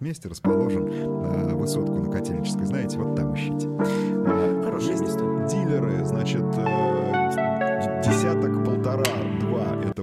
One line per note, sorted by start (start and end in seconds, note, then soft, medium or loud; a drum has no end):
0.45 4.24 D3 medium
0.45 3.75 G3 medium
0.45 4.24 G3 medium
0.45 4.24 A#3 medium
0.45 3.76 D4 medium
0.45 2.35 E4 medium
0.45 3.76 E4 medium
0.49 3.77 A#4 medium
2.36 4.25 D4 medium
3.79 4.27 G3 medium
3.79 4.27 D4 soft
3.79 4.27 E4 soft
3.79 4.28 A#4 medium
4.25 8.05 C#3 medium
4.25 8.03 F#3 medium
4.25 8.04 F#3 medium
4.25 9.92 A3 medium
4.25 8.04 C#4 medium
4.25 6.16 E4 medium
4.25 8.05 E4 medium
4.30 8.06 A4 medium
6.18 8.06 F#4 medium
6.66 7.10 A5 medium
7.14 7.35 F#5 medium
7.38 7.59 E5 medium
7.61 8.05 C#5 medium
8.06 9.92 A2 medium
8.06 9.92 D3 medium
8.06 9.92 G3 medium
8.06 9.92 A3 medium
8.06 9.92 D4 medium
8.06 9.92 E4 medium
8.11 9.92 G4 medium
9.05 finger snap loud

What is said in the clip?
месте расположен. на Высотку на Котельнической, знаете, вот там ищите. А, Хорошее Есть место. Дилеры, значит, э, десяток, полтора, два, это